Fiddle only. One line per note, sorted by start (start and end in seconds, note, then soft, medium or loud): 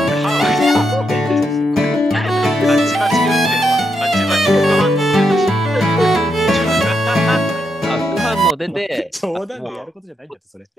0.08 0.25 D5 medium
0.25 0.43 E5 loud
0.41 0.58 F#5 medium
0.59 0.90 F#5 loud
2.27 2.45 F#4 medium
2.43 2.61 A4 medium
2.62 2.79 D5 medium
2.77 2.96 E5 medium
2.95 3.12 G5 loud
3.10 3.28 B5 loud
3.29 3.47 G#5 medium
3.45 3.64 A5 loud
3.63 3.80 G5 loud
3.79 3.94 F#5 medium
3.95 4.14 F5 medium
4.12 4.28 E5 medium
4.29 4.47 D#5 loud
4.46 4.66 D5 medium
4.64 4.82 C#5 loud
4.80 4.97 B4 medium
4.97 5.17 A4 loud
5.15 5.33 G4 medium
5.31 5.50 F#4 medium
5.48 5.67 E4 medium
5.65 5.83 D4 medium
5.81 5.97 E4 medium
5.98 6.17 F#4 medium
6.15 6.31 E4 medium
6.32 6.50 A4 medium
6.48 6.65 C#5 medium
6.66 6.83 E5 loud
6.81 7.83 C#5 medium
8.16 8.32 G#5 medium
8.34 8.51 B5 loud